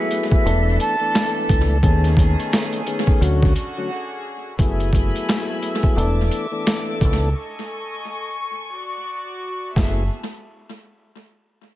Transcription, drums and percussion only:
0, 0, Header, 1, 2, 480
1, 0, Start_track
1, 0, Key_signature, 3, "minor"
1, 0, Tempo, 689655
1, 1275, Time_signature, 4, 2, 24, 8
1, 8181, End_track
2, 0, Start_track
2, 0, Title_t, "Drums"
2, 75, Note_on_c, 9, 42, 80
2, 144, Note_off_c, 9, 42, 0
2, 219, Note_on_c, 9, 36, 104
2, 289, Note_off_c, 9, 36, 0
2, 324, Note_on_c, 9, 42, 91
2, 394, Note_off_c, 9, 42, 0
2, 556, Note_on_c, 9, 42, 74
2, 626, Note_off_c, 9, 42, 0
2, 800, Note_on_c, 9, 42, 111
2, 802, Note_on_c, 9, 38, 117
2, 869, Note_off_c, 9, 42, 0
2, 872, Note_off_c, 9, 38, 0
2, 1040, Note_on_c, 9, 36, 104
2, 1045, Note_on_c, 9, 42, 78
2, 1110, Note_off_c, 9, 36, 0
2, 1115, Note_off_c, 9, 42, 0
2, 1274, Note_on_c, 9, 36, 116
2, 1278, Note_on_c, 9, 42, 89
2, 1343, Note_off_c, 9, 36, 0
2, 1347, Note_off_c, 9, 42, 0
2, 1421, Note_on_c, 9, 42, 55
2, 1491, Note_off_c, 9, 42, 0
2, 1509, Note_on_c, 9, 36, 96
2, 1523, Note_on_c, 9, 42, 73
2, 1578, Note_off_c, 9, 36, 0
2, 1592, Note_off_c, 9, 42, 0
2, 1667, Note_on_c, 9, 42, 63
2, 1737, Note_off_c, 9, 42, 0
2, 1759, Note_on_c, 9, 42, 97
2, 1763, Note_on_c, 9, 38, 120
2, 1828, Note_off_c, 9, 42, 0
2, 1833, Note_off_c, 9, 38, 0
2, 1897, Note_on_c, 9, 42, 60
2, 1967, Note_off_c, 9, 42, 0
2, 1994, Note_on_c, 9, 42, 80
2, 2064, Note_off_c, 9, 42, 0
2, 2139, Note_on_c, 9, 36, 100
2, 2208, Note_off_c, 9, 36, 0
2, 2243, Note_on_c, 9, 42, 90
2, 2312, Note_off_c, 9, 42, 0
2, 2384, Note_on_c, 9, 36, 101
2, 2454, Note_off_c, 9, 36, 0
2, 2476, Note_on_c, 9, 42, 77
2, 2545, Note_off_c, 9, 42, 0
2, 3194, Note_on_c, 9, 36, 110
2, 3198, Note_on_c, 9, 42, 88
2, 3263, Note_off_c, 9, 36, 0
2, 3267, Note_off_c, 9, 42, 0
2, 3341, Note_on_c, 9, 42, 52
2, 3411, Note_off_c, 9, 42, 0
2, 3429, Note_on_c, 9, 36, 96
2, 3443, Note_on_c, 9, 42, 72
2, 3499, Note_off_c, 9, 36, 0
2, 3513, Note_off_c, 9, 42, 0
2, 3588, Note_on_c, 9, 42, 62
2, 3658, Note_off_c, 9, 42, 0
2, 3679, Note_on_c, 9, 42, 94
2, 3683, Note_on_c, 9, 38, 114
2, 3748, Note_off_c, 9, 42, 0
2, 3753, Note_off_c, 9, 38, 0
2, 3915, Note_on_c, 9, 42, 80
2, 3985, Note_off_c, 9, 42, 0
2, 4059, Note_on_c, 9, 36, 97
2, 4129, Note_off_c, 9, 36, 0
2, 4163, Note_on_c, 9, 42, 87
2, 4232, Note_off_c, 9, 42, 0
2, 4395, Note_on_c, 9, 42, 75
2, 4465, Note_off_c, 9, 42, 0
2, 4640, Note_on_c, 9, 42, 106
2, 4643, Note_on_c, 9, 38, 117
2, 4710, Note_off_c, 9, 42, 0
2, 4712, Note_off_c, 9, 38, 0
2, 4880, Note_on_c, 9, 36, 100
2, 4885, Note_on_c, 9, 42, 74
2, 4950, Note_off_c, 9, 36, 0
2, 4955, Note_off_c, 9, 42, 0
2, 6795, Note_on_c, 9, 36, 108
2, 6803, Note_on_c, 9, 38, 86
2, 6865, Note_off_c, 9, 36, 0
2, 6873, Note_off_c, 9, 38, 0
2, 8181, End_track
0, 0, End_of_file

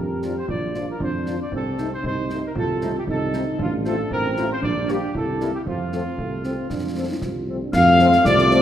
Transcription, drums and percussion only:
0, 0, Header, 1, 2, 480
1, 0, Start_track
1, 0, Tempo, 517688
1, 451, Time_signature, 2, 2, 24, 8
1, 7987, End_track
2, 0, Start_track
2, 0, Title_t, "Drums"
2, 207, Note_on_c, 9, 38, 31
2, 300, Note_off_c, 9, 38, 0
2, 448, Note_on_c, 9, 35, 64
2, 541, Note_off_c, 9, 35, 0
2, 691, Note_on_c, 9, 38, 27
2, 784, Note_off_c, 9, 38, 0
2, 929, Note_on_c, 9, 35, 69
2, 1022, Note_off_c, 9, 35, 0
2, 1170, Note_on_c, 9, 38, 32
2, 1263, Note_off_c, 9, 38, 0
2, 1407, Note_on_c, 9, 35, 58
2, 1500, Note_off_c, 9, 35, 0
2, 1650, Note_on_c, 9, 38, 29
2, 1743, Note_off_c, 9, 38, 0
2, 1890, Note_on_c, 9, 35, 62
2, 1982, Note_off_c, 9, 35, 0
2, 2131, Note_on_c, 9, 38, 30
2, 2224, Note_off_c, 9, 38, 0
2, 2368, Note_on_c, 9, 35, 69
2, 2460, Note_off_c, 9, 35, 0
2, 2609, Note_on_c, 9, 38, 31
2, 2702, Note_off_c, 9, 38, 0
2, 2850, Note_on_c, 9, 35, 63
2, 2943, Note_off_c, 9, 35, 0
2, 3089, Note_on_c, 9, 38, 35
2, 3182, Note_off_c, 9, 38, 0
2, 3329, Note_on_c, 9, 35, 70
2, 3422, Note_off_c, 9, 35, 0
2, 3570, Note_on_c, 9, 38, 30
2, 3663, Note_off_c, 9, 38, 0
2, 3807, Note_on_c, 9, 35, 67
2, 3900, Note_off_c, 9, 35, 0
2, 4050, Note_on_c, 9, 38, 33
2, 4143, Note_off_c, 9, 38, 0
2, 4288, Note_on_c, 9, 35, 70
2, 4381, Note_off_c, 9, 35, 0
2, 4530, Note_on_c, 9, 38, 29
2, 4623, Note_off_c, 9, 38, 0
2, 4771, Note_on_c, 9, 35, 68
2, 4864, Note_off_c, 9, 35, 0
2, 5013, Note_on_c, 9, 38, 31
2, 5106, Note_off_c, 9, 38, 0
2, 5253, Note_on_c, 9, 35, 58
2, 5346, Note_off_c, 9, 35, 0
2, 5492, Note_on_c, 9, 38, 29
2, 5585, Note_off_c, 9, 38, 0
2, 5732, Note_on_c, 9, 35, 61
2, 5825, Note_off_c, 9, 35, 0
2, 5970, Note_on_c, 9, 38, 30
2, 6063, Note_off_c, 9, 38, 0
2, 6212, Note_on_c, 9, 35, 57
2, 6212, Note_on_c, 9, 38, 48
2, 6304, Note_off_c, 9, 35, 0
2, 6304, Note_off_c, 9, 38, 0
2, 6691, Note_on_c, 9, 35, 60
2, 6691, Note_on_c, 9, 38, 42
2, 6784, Note_off_c, 9, 35, 0
2, 6784, Note_off_c, 9, 38, 0
2, 7169, Note_on_c, 9, 35, 89
2, 7169, Note_on_c, 9, 38, 74
2, 7169, Note_on_c, 9, 49, 63
2, 7262, Note_off_c, 9, 35, 0
2, 7262, Note_off_c, 9, 38, 0
2, 7262, Note_off_c, 9, 49, 0
2, 7409, Note_on_c, 9, 38, 58
2, 7502, Note_off_c, 9, 38, 0
2, 7532, Note_on_c, 9, 38, 65
2, 7625, Note_off_c, 9, 38, 0
2, 7651, Note_on_c, 9, 35, 90
2, 7651, Note_on_c, 9, 38, 86
2, 7743, Note_off_c, 9, 35, 0
2, 7743, Note_off_c, 9, 38, 0
2, 7773, Note_on_c, 9, 38, 60
2, 7866, Note_off_c, 9, 38, 0
2, 7891, Note_on_c, 9, 38, 57
2, 7984, Note_off_c, 9, 38, 0
2, 7987, End_track
0, 0, End_of_file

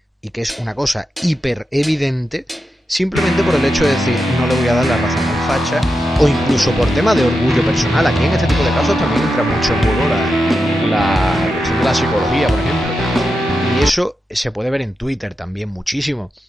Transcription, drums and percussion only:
0, 0, Header, 1, 2, 480
1, 0, Start_track
1, 0, Key_signature, 1, "minor"
1, 0, Tempo, 665927
1, 360, Time_signature, 4, 2, 24, 8
1, 10016, End_track
2, 0, Start_track
2, 0, Title_t, "Drums"
2, 356, Note_on_c, 9, 42, 53
2, 428, Note_off_c, 9, 42, 0
2, 839, Note_on_c, 9, 42, 44
2, 911, Note_off_c, 9, 42, 0
2, 1319, Note_on_c, 9, 42, 49
2, 1391, Note_off_c, 9, 42, 0
2, 1799, Note_on_c, 9, 42, 47
2, 1871, Note_off_c, 9, 42, 0
2, 2281, Note_on_c, 9, 46, 60
2, 2353, Note_off_c, 9, 46, 0
2, 2524, Note_on_c, 9, 46, 42
2, 2597, Note_off_c, 9, 46, 0
2, 2765, Note_on_c, 9, 46, 55
2, 2837, Note_off_c, 9, 46, 0
2, 3007, Note_on_c, 9, 46, 46
2, 3079, Note_off_c, 9, 46, 0
2, 3246, Note_on_c, 9, 46, 60
2, 3318, Note_off_c, 9, 46, 0
2, 3481, Note_on_c, 9, 46, 48
2, 3553, Note_off_c, 9, 46, 0
2, 3725, Note_on_c, 9, 46, 57
2, 3797, Note_off_c, 9, 46, 0
2, 3960, Note_on_c, 9, 46, 48
2, 4032, Note_off_c, 9, 46, 0
2, 4199, Note_on_c, 9, 46, 65
2, 4202, Note_on_c, 9, 36, 99
2, 4272, Note_off_c, 9, 46, 0
2, 4274, Note_off_c, 9, 36, 0
2, 4439, Note_on_c, 9, 46, 42
2, 4442, Note_on_c, 9, 36, 70
2, 4511, Note_off_c, 9, 46, 0
2, 4514, Note_off_c, 9, 36, 0
2, 4562, Note_on_c, 9, 38, 27
2, 4634, Note_off_c, 9, 38, 0
2, 4678, Note_on_c, 9, 46, 53
2, 4681, Note_on_c, 9, 38, 94
2, 4750, Note_off_c, 9, 46, 0
2, 4753, Note_off_c, 9, 38, 0
2, 4916, Note_on_c, 9, 46, 44
2, 4921, Note_on_c, 9, 36, 72
2, 4988, Note_off_c, 9, 46, 0
2, 4993, Note_off_c, 9, 36, 0
2, 5162, Note_on_c, 9, 38, 52
2, 5234, Note_off_c, 9, 38, 0
2, 5395, Note_on_c, 9, 48, 55
2, 5467, Note_off_c, 9, 48, 0
2, 5520, Note_on_c, 9, 48, 55
2, 5593, Note_off_c, 9, 48, 0
2, 5639, Note_on_c, 9, 47, 59
2, 5711, Note_off_c, 9, 47, 0
2, 5881, Note_on_c, 9, 43, 80
2, 5953, Note_off_c, 9, 43, 0
2, 6004, Note_on_c, 9, 43, 71
2, 6076, Note_off_c, 9, 43, 0
2, 6123, Note_on_c, 9, 36, 108
2, 6124, Note_on_c, 9, 49, 80
2, 6195, Note_off_c, 9, 36, 0
2, 6196, Note_off_c, 9, 49, 0
2, 6602, Note_on_c, 9, 46, 44
2, 6605, Note_on_c, 9, 38, 86
2, 6674, Note_off_c, 9, 46, 0
2, 6677, Note_off_c, 9, 38, 0
2, 7084, Note_on_c, 9, 36, 101
2, 7085, Note_on_c, 9, 46, 51
2, 7156, Note_off_c, 9, 36, 0
2, 7157, Note_off_c, 9, 46, 0
2, 7570, Note_on_c, 9, 46, 46
2, 7573, Note_on_c, 9, 38, 97
2, 7642, Note_off_c, 9, 46, 0
2, 7645, Note_off_c, 9, 38, 0
2, 8044, Note_on_c, 9, 36, 101
2, 8046, Note_on_c, 9, 46, 49
2, 8116, Note_off_c, 9, 36, 0
2, 8118, Note_off_c, 9, 46, 0
2, 8167, Note_on_c, 9, 38, 27
2, 8239, Note_off_c, 9, 38, 0
2, 8522, Note_on_c, 9, 46, 37
2, 8525, Note_on_c, 9, 38, 88
2, 8594, Note_off_c, 9, 46, 0
2, 8597, Note_off_c, 9, 38, 0
2, 9001, Note_on_c, 9, 46, 46
2, 9002, Note_on_c, 9, 36, 96
2, 9073, Note_off_c, 9, 46, 0
2, 9074, Note_off_c, 9, 36, 0
2, 9481, Note_on_c, 9, 46, 42
2, 9484, Note_on_c, 9, 38, 95
2, 9553, Note_off_c, 9, 46, 0
2, 9556, Note_off_c, 9, 38, 0
2, 9960, Note_on_c, 9, 36, 110
2, 9965, Note_on_c, 9, 46, 43
2, 10016, Note_off_c, 9, 36, 0
2, 10016, Note_off_c, 9, 46, 0
2, 10016, End_track
0, 0, End_of_file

